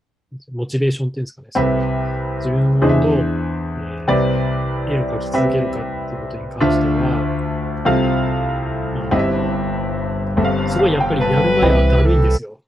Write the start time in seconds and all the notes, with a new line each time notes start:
1.55 C2 C3 C4 G4 B4 E5
2.82 E2 E3 D4 G#4 C5 D#5
2.89 E5
4.08 C2 C3 C4 G4 B4 D5
5.34 C4 G4 B4 E5
6.60 D2 D3 D4 F4 C5 E5
7.85 C2 C3 C4 F4 A4 F5
9.11 G1 G2 C4 E4 G4 D#5
9.19 E5
10.37 G1 G2 C4 G4 A4 E5
10.45 F5
10.79 F5
11.00 G5
11.20 B4 A5
11.62 C2 E3 C4 G4 B4 D#5
11.70 E5
12.05 A4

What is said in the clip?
モチベーションっていうんですかね、そういう自分をどう、えー絵を描き続けるかっていうことに関しては、あの、すごいやっぱりやる前はだるいんですよ。